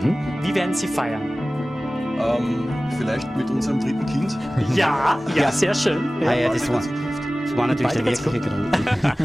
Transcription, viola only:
0.03 F#5
0.37 E5
0.70 D5
1.04 F#5
1.38 E5
2.03 E5
2.70 F#5
3.03 E5
3.36 D5
3.67 F#5
3.99 E5
4.64 D5
5.29 E5
6.59 E5
7.95 E5

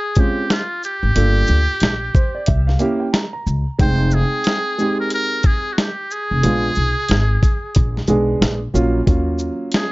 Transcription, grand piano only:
0.17 G#3 C4 C#4 F4
1.15 A#3 D4 F4 A4
2.14 C5
2.35 D5
2.47 E5
2.67 F5
2.79 A#3 C#4 E4 G4
3.00 G5
3.13 A#5
3.33 A#5
3.79 G#3 C4 D#4 G5
4.78 G#3 C4 D#4 G4
6.43 G#3 B3 D4 F4
8.08 G#3 B3 D4 G#4
8.74 F#3 A#3 C#4 F4
9.06 F#3 A#3 C#4 F4

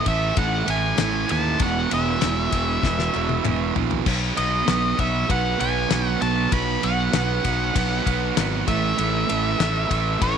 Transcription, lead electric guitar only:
0.08 E5
0.39 F#5
0.70 G#5
1.31 A5
1.63 F#5
1.94 E5
4.37 D#5
5.00 E5
5.31 F#5
5.60 G#5
6.09 F#5
6.22 A5
6.53 B5
6.84 F#5
8.68 E5
10.22 C#5

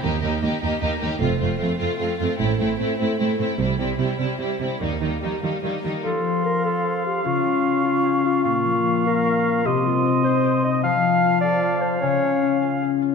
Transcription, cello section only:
0.04 D#2
0.23 D#2
0.43 D#2
0.63 D#2
0.82 D#2
1.02 D#2
1.22 F2
1.41 F2
1.61 F2
1.81 F2
2.00 F2
2.20 F2
2.40 A2
2.60 A2
2.80 A2
3.00 A2
3.20 A2
3.39 A2
3.59 C3
3.78 C3
3.98 C3
4.18 C3
4.38 C3
4.59 C3
4.80 D#3
5.00 D#3
5.22 D#3
5.42 D#3
5.63 D#3
5.84 D#3

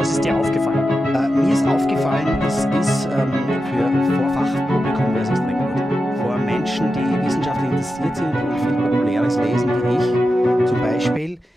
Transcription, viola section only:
0.14 C#4 G#4
0.29 E4 C#5
0.44 G#4 E5
0.74 C#4 G#4
0.90 E4 C#5
1.05 G#4 E5
1.35 C#4 G#4
1.51 E4 C#5
1.65 G#4 E5
1.96 C#4 G#4
2.11 E4 C#5
2.26 G#4 E5
2.41 E4 C#5
2.57 C#4 G#4
2.72 E4 C#5
2.87 G#4 E5
3.17 C#4 G#4
3.33 E4 C#5
3.48 F#4 A4
3.79 A3 C#4
3.93 C#4 F#4
4.08 F#4 A4
4.39 A3 C#4
4.54 C#4 F#4
4.69 F#4 A4
4.84 C#4 F#4
4.99 A3 C#4
5.14 C#4 F#4
5.30 F#4 A4
5.60 A3 C#4
5.75 C#4 F#4
5.90 F#4 A4
6.21 A3 C#4
6.36 C#4 F#4
6.51 F#4 A4
6.82 A3 C#4
6.96 C#4 F#4
7.11 F#4 A4
7.26 C#4 F#4
7.41 A3 C#4
7.57 C#4 F#4
7.71 F#4 A4
8.02 A3 C#4
8.17 C#4 F#4
8.33 F#4 B4
8.63 B3 D4
8.78 D4 F#4
8.92 F#4 B4
9.23 B3 D4
9.38 D4 F#4
9.53 F#4 B4
9.68 D4 F#4
9.84 B3 D4
9.99 D4 F#4
10.13 F#4 B4
10.44 B3 D4
10.59 D4 F#4
10.74 F#4 B4
11.04 B3 D4

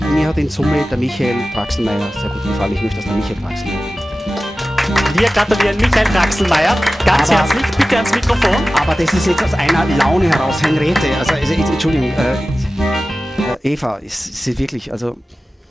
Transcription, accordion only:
0.01 C4 D#4 G4
0.61 C4 D#4 G4
1.23 A#3 D4 G4
1.83 A#3 D4 A#4
2.44 C4 D#4 G4
3.05 C4 D#4 A4
3.66 A#3 D4 G4
4.28 A#3 D4 G4
4.88 C4 D#4 G4
5.49 C4 D#4 G4
6.09 A#3 D4 G4
6.69 A#3 D4 A4
7.30 C4 D#4 G4
7.91 C4 D#4 G4
8.52 A#3 D4 G4
9.12 A#3 D4 G4
9.74 C4 D#4 G4
10.35 C4 D#4 G4
10.95 C4 D#4 G4
11.56 C4 D#4 G4
12.17 C4 D#4 A4
12.77 C4 D#4 G4
13.39 A#3 D4 G4

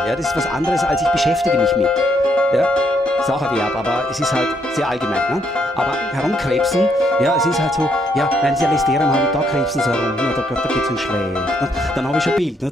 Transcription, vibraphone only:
0.64 G5
0.93 F5
1.18 F5
1.46 C5
1.99 C#5
6.47 C5
6.73 C#5
7.25 A#5
7.54 G#5
7.80 G5
8.06 G5
8.31 F5
8.60 G5
9.13 D5
12.27 G#4

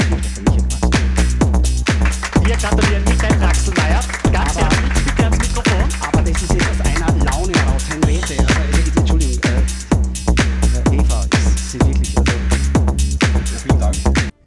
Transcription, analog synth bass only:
0.12 C#2
0.47 B1
0.83 B1
1.17 B1
1.54 B1
2.01 B1
2.36 B1
2.72 B1
3.06 B1
3.42 B1
3.90 B1
4.25 F#1
4.61 F#1
4.95 F#1
5.31 F#1
5.79 F#1
6.14 F#1
6.50 F#1
6.84 F#1
7.20 F#1
7.68 F#1
8.03 B1
8.38 B1
8.73 B1
9.09 B1
9.57 B1
9.92 B1
10.28 B1
10.62 B1
10.98 B1
11.46 B1
11.80 C#2
12.17 C#2
12.51 C#2
12.87 C#2
13.35 C#2
13.69 C#2
14.05 C#2

